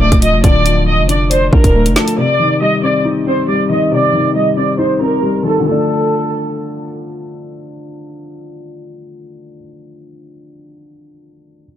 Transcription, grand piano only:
0, 0, Header, 1, 2, 480
1, 0, Start_track
1, 0, Tempo, 434783
1, 485, Time_signature, 4, 2, 24, 8
1, 12989, End_track
2, 0, Start_track
2, 0, Title_t, "Grand piano"
2, 0, Program_c, 0, 0
2, 0, Control_c, 0, 64, 127
2, 0, Note_on_c, 0, 50, 87
2, 0, Note_on_c, 0, 53, 79
2, 0, Note_on_c, 0, 57, 88
2, 0, Note_on_c, 0, 62, 76
2, 0, Note_on_c, 0, 74, 98
2, 1, Note_off_c, 0, 57, 0
2, 1, Note_on_c, 0, 57, 85
2, 248, Note_off_c, 0, 53, 0
2, 248, Note_on_c, 0, 53, 79
2, 486, Note_off_c, 0, 50, 0
2, 486, Note_on_c, 0, 50, 94
2, 706, Note_off_c, 0, 53, 0
2, 722, Note_on_c, 0, 53, 86
2, 723, Note_off_c, 0, 74, 0
2, 966, Note_off_c, 0, 62, 0
2, 1202, Note_on_c, 0, 62, 77
2, 1203, Note_off_c, 0, 57, 0
2, 1445, Note_on_c, 0, 74, 88
2, 1670, Note_off_c, 0, 62, 0
2, 1685, Note_off_c, 0, 50, 0
2, 1687, Note_on_c, 0, 62, 78
2, 1923, Note_off_c, 0, 53, 0
2, 1929, Note_on_c, 0, 57, 87
2, 2164, Note_on_c, 0, 53, 70
2, 2404, Note_off_c, 0, 53, 0
2, 2405, Note_off_c, 0, 74, 0
2, 2405, Note_on_c, 0, 48, 86
2, 2406, Note_off_c, 0, 62, 0
2, 2407, Note_off_c, 0, 57, 0
2, 2418, Control_c, 0, 64, 0
2, 2596, Control_c, 0, 64, 127
2, 2646, Note_on_c, 0, 51, 74
2, 2884, Note_on_c, 0, 55, 84
2, 3125, Note_on_c, 0, 60, 82
2, 3364, Note_on_c, 0, 63, 87
2, 3592, Note_off_c, 0, 60, 0
2, 3605, Note_off_c, 0, 48, 0
2, 3608, Note_on_c, 0, 60, 82
2, 3826, Note_off_c, 0, 55, 0
2, 3842, Note_on_c, 0, 55, 84
2, 3845, Note_off_c, 0, 51, 0
2, 4082, Note_on_c, 0, 51, 74
2, 4324, Note_on_c, 0, 48, 84
2, 4547, Note_off_c, 0, 51, 0
2, 4564, Note_off_c, 0, 63, 0
2, 4564, Note_on_c, 0, 51, 81
2, 4790, Note_off_c, 0, 55, 0
2, 4806, Note_off_c, 0, 60, 0
2, 4807, Note_on_c, 0, 55, 79
2, 5047, Note_on_c, 0, 60, 81
2, 5283, Note_on_c, 0, 63, 92
2, 5504, Note_off_c, 0, 60, 0
2, 5521, Note_on_c, 0, 60, 87
2, 5524, Note_off_c, 0, 48, 0
2, 5748, Note_off_c, 0, 55, 0
2, 5764, Note_off_c, 0, 51, 0
2, 5765, Note_on_c, 0, 55, 81
2, 6000, Note_on_c, 0, 51, 81
2, 6178, Note_on_c, 0, 50, 83
2, 6222, Note_on_c, 0, 53, 76
2, 6242, Note_off_c, 0, 51, 0
2, 6243, Note_off_c, 0, 60, 0
2, 6244, Note_off_c, 0, 63, 0
2, 6245, Note_off_c, 0, 55, 0
2, 6260, Control_c, 0, 64, 0
2, 6266, Note_on_c, 0, 57, 76
2, 6310, Note_on_c, 0, 62, 89
2, 6432, Control_c, 0, 64, 127
2, 10548, Note_off_c, 0, 50, 0
2, 10593, Note_off_c, 0, 53, 0
2, 10637, Note_off_c, 0, 57, 0
2, 10681, Note_off_c, 0, 62, 0
2, 12861, Control_c, 0, 64, 0
2, 12989, End_track
0, 0, End_of_file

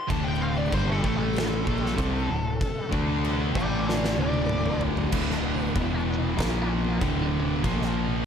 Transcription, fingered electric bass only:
0, 0, Header, 1, 2, 480
1, 0, Start_track
1, 0, Key_signature, -1, "minor"
1, 0, Tempo, 628931
1, 69, Time_signature, 4, 2, 24, 8
1, 3907, Key_signature, -1, "minor"
1, 6293, End_track
2, 0, Start_track
2, 0, Title_t, "Fingered electric bass"
2, 0, Program_c, 0, 33
2, 73, Note_on_c, 0, 26, 90
2, 519, Note_off_c, 0, 26, 0
2, 555, Note_on_c, 0, 31, 102
2, 774, Note_off_c, 0, 31, 0
2, 795, Note_on_c, 0, 33, 96
2, 1239, Note_off_c, 0, 33, 0
2, 1276, Note_on_c, 0, 34, 96
2, 1494, Note_off_c, 0, 34, 0
2, 1516, Note_on_c, 0, 36, 96
2, 1734, Note_off_c, 0, 36, 0
2, 1744, Note_on_c, 0, 26, 87
2, 1968, Note_off_c, 0, 26, 0
2, 2228, Note_on_c, 0, 38, 98
2, 2676, Note_off_c, 0, 38, 0
2, 2709, Note_on_c, 0, 33, 96
2, 3157, Note_off_c, 0, 33, 0
2, 3178, Note_on_c, 0, 26, 97
2, 3872, Note_off_c, 0, 26, 0
2, 3914, Note_on_c, 0, 26, 85
2, 4361, Note_off_c, 0, 26, 0
2, 4391, Note_on_c, 0, 28, 99
2, 4840, Note_off_c, 0, 28, 0
2, 4872, Note_on_c, 0, 34, 102
2, 5321, Note_off_c, 0, 34, 0
2, 5352, Note_on_c, 0, 26, 102
2, 5802, Note_off_c, 0, 26, 0
2, 5833, Note_on_c, 0, 34, 93
2, 6283, Note_off_c, 0, 34, 0
2, 6293, End_track
0, 0, End_of_file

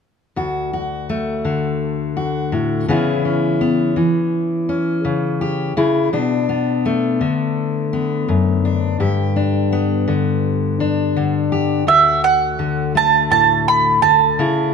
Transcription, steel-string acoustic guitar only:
0, 0, Header, 1, 2, 480
1, 0, Start_track
1, 0, Key_signature, 2, "major"
1, 0, Tempo, 719424
1, 247, Time_signature, 4, 2, 24, 8
1, 9833, End_track
2, 0, Start_track
2, 0, Title_t, "Steel-string acoustic guitar"
2, 0, Program_c, 0, 25
2, 243, Note_on_c, 0, 38, 44
2, 247, Note_on_c, 0, 66, 41
2, 482, Note_off_c, 0, 66, 0
2, 490, Note_on_c, 0, 66, 43
2, 730, Note_on_c, 0, 57, 40
2, 965, Note_on_c, 0, 50, 38
2, 1437, Note_off_c, 0, 66, 0
2, 1445, Note_on_c, 0, 66, 41
2, 1683, Note_on_c, 0, 45, 47
2, 1896, Note_off_c, 0, 66, 0
2, 1922, Note_off_c, 0, 45, 0
2, 1923, Note_off_c, 0, 38, 0
2, 1925, Note_off_c, 0, 50, 0
2, 1925, Note_on_c, 0, 49, 55
2, 1930, Note_on_c, 0, 52, 43
2, 1931, Note_off_c, 0, 57, 0
2, 1933, Note_on_c, 0, 59, 44
2, 1938, Note_on_c, 0, 61, 43
2, 1944, Note_on_c, 0, 64, 51
2, 2159, Note_off_c, 0, 61, 0
2, 2167, Note_on_c, 0, 61, 38
2, 2405, Note_off_c, 0, 59, 0
2, 2408, Note_on_c, 0, 59, 41
2, 2636, Note_off_c, 0, 52, 0
2, 2644, Note_on_c, 0, 52, 45
2, 2645, Note_off_c, 0, 49, 0
2, 3121, Note_off_c, 0, 61, 0
2, 3129, Note_on_c, 0, 61, 41
2, 3367, Note_on_c, 0, 49, 45
2, 3608, Note_off_c, 0, 64, 0
2, 3610, Note_on_c, 0, 67, 44
2, 3815, Note_off_c, 0, 52, 0
2, 3817, Note_off_c, 0, 49, 0
2, 3818, Note_off_c, 0, 61, 0
2, 3819, Note_off_c, 0, 67, 0
2, 3849, Note_on_c, 0, 49, 56
2, 3852, Note_on_c, 0, 64, 50
2, 3869, Note_off_c, 0, 59, 0
2, 4058, Note_off_c, 0, 49, 0
2, 4059, Note_off_c, 0, 64, 0
2, 4089, Note_on_c, 0, 47, 49
2, 4093, Note_on_c, 0, 62, 47
2, 4329, Note_on_c, 0, 59, 44
2, 4574, Note_on_c, 0, 57, 45
2, 4807, Note_off_c, 0, 47, 0
2, 4809, Note_on_c, 0, 50, 44
2, 5283, Note_off_c, 0, 59, 0
2, 5291, Note_on_c, 0, 59, 45
2, 5527, Note_on_c, 0, 42, 50
2, 5768, Note_off_c, 0, 62, 0
2, 5771, Note_on_c, 0, 62, 47
2, 5977, Note_off_c, 0, 42, 0
2, 5978, Note_off_c, 0, 59, 0
2, 6004, Note_off_c, 0, 62, 0
2, 6004, Note_on_c, 0, 43, 52
2, 6006, Note_on_c, 0, 67, 50
2, 6024, Note_off_c, 0, 57, 0
2, 6247, Note_on_c, 0, 62, 40
2, 6489, Note_on_c, 0, 59, 45
2, 6715, Note_off_c, 0, 50, 0
2, 6723, Note_on_c, 0, 50, 45
2, 7199, Note_off_c, 0, 62, 0
2, 7207, Note_on_c, 0, 62, 47
2, 7441, Note_off_c, 0, 50, 0
2, 7449, Note_on_c, 0, 50, 49
2, 7678, Note_off_c, 0, 67, 0
2, 7686, Note_on_c, 0, 67, 47
2, 7894, Note_off_c, 0, 43, 0
2, 7896, Note_off_c, 0, 62, 0
2, 7896, Note_off_c, 0, 67, 0
2, 7897, Note_off_c, 0, 50, 0
2, 7897, Note_off_c, 0, 59, 0
2, 7919, Note_on_c, 0, 38, 47
2, 7923, Note_on_c, 0, 66, 43
2, 8400, Note_on_c, 0, 50, 46
2, 8641, Note_on_c, 0, 57, 39
2, 8876, Note_on_c, 0, 45, 45
2, 9349, Note_off_c, 0, 50, 0
2, 9357, Note_on_c, 0, 50, 47
2, 9360, Note_off_c, 0, 45, 0
2, 9574, Note_off_c, 0, 66, 0
2, 9600, Note_off_c, 0, 50, 0
2, 9601, Note_off_c, 0, 38, 0
2, 9601, Note_on_c, 0, 49, 58
2, 9605, Note_on_c, 0, 64, 50
2, 9833, Note_off_c, 0, 49, 0
2, 9833, Note_off_c, 0, 57, 0
2, 9833, Note_off_c, 0, 64, 0
2, 9833, End_track
0, 0, End_of_file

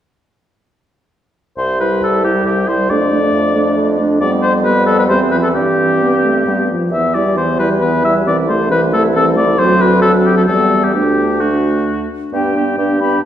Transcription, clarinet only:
0, 0, Header, 1, 2, 480
1, 0, Start_track
1, 0, Key_signature, 0, "major"
1, 0, Tempo, 446097
1, 1688, Time_signature, 3, 2, 24, 8
1, 7451, Key_signature, 1, "major"
1, 10792, Tempo, 456621
1, 14181, End_track
2, 0, Start_track
2, 0, Title_t, "Clarinet"
2, 0, Program_c, 0, 71
2, 1938, Note_on_c, 0, 64, 28
2, 2404, Note_off_c, 0, 64, 0
2, 2413, Note_on_c, 0, 64, 28
2, 2878, Note_off_c, 0, 64, 0
2, 2884, Note_on_c, 0, 64, 33
2, 3115, Note_off_c, 0, 64, 0
2, 3123, Note_on_c, 0, 62, 32
2, 3352, Note_off_c, 0, 62, 0
2, 3357, Note_on_c, 0, 62, 30
2, 3818, Note_off_c, 0, 62, 0
2, 3825, Note_on_c, 0, 62, 37
2, 4289, Note_off_c, 0, 62, 0
2, 4298, Note_on_c, 0, 62, 41
2, 4530, Note_off_c, 0, 62, 0
2, 4537, Note_on_c, 0, 59, 44
2, 4978, Note_off_c, 0, 59, 0
2, 5010, Note_on_c, 0, 59, 38
2, 5480, Note_off_c, 0, 59, 0
2, 5484, Note_on_c, 0, 60, 44
2, 5961, Note_off_c, 0, 60, 0
2, 5967, Note_on_c, 0, 60, 44
2, 6950, Note_on_c, 0, 59, 36
2, 6966, Note_off_c, 0, 60, 0
2, 7201, Note_off_c, 0, 59, 0
2, 7448, Note_on_c, 0, 59, 33
2, 7695, Note_on_c, 0, 64, 29
2, 7711, Note_off_c, 0, 59, 0
2, 7930, Note_on_c, 0, 59, 30
2, 7946, Note_off_c, 0, 64, 0
2, 8170, Note_on_c, 0, 64, 32
2, 8187, Note_off_c, 0, 59, 0
2, 8395, Note_off_c, 0, 64, 0
2, 8401, Note_on_c, 0, 59, 36
2, 8646, Note_on_c, 0, 64, 34
2, 8662, Note_off_c, 0, 59, 0
2, 8883, Note_off_c, 0, 64, 0
2, 8889, Note_on_c, 0, 60, 40
2, 9126, Note_on_c, 0, 64, 35
2, 9142, Note_off_c, 0, 60, 0
2, 9364, Note_on_c, 0, 60, 37
2, 9380, Note_off_c, 0, 64, 0
2, 9608, Note_on_c, 0, 64, 42
2, 9624, Note_off_c, 0, 60, 0
2, 9841, Note_off_c, 0, 64, 0
2, 9848, Note_on_c, 0, 60, 46
2, 10081, Note_on_c, 0, 64, 49
2, 10097, Note_off_c, 0, 60, 0
2, 10308, Note_off_c, 0, 64, 0
2, 10315, Note_on_c, 0, 60, 48
2, 10758, Note_off_c, 0, 60, 0
2, 10790, Note_on_c, 0, 60, 44
2, 11256, Note_off_c, 0, 60, 0
2, 11265, Note_on_c, 0, 59, 35
2, 11736, Note_off_c, 0, 59, 0
2, 11742, Note_on_c, 0, 62, 34
2, 12227, Note_off_c, 0, 62, 0
2, 12244, Note_on_c, 0, 62, 25
2, 12960, Note_off_c, 0, 62, 0
2, 13205, Note_on_c, 0, 62, 34
2, 13442, Note_off_c, 0, 62, 0
2, 13448, Note_on_c, 0, 62, 29
2, 13680, Note_off_c, 0, 62, 0
2, 13686, Note_on_c, 0, 62, 28
2, 13917, Note_off_c, 0, 62, 0
2, 13927, Note_on_c, 0, 62, 30
2, 14154, Note_off_c, 0, 62, 0
2, 14181, End_track
0, 0, End_of_file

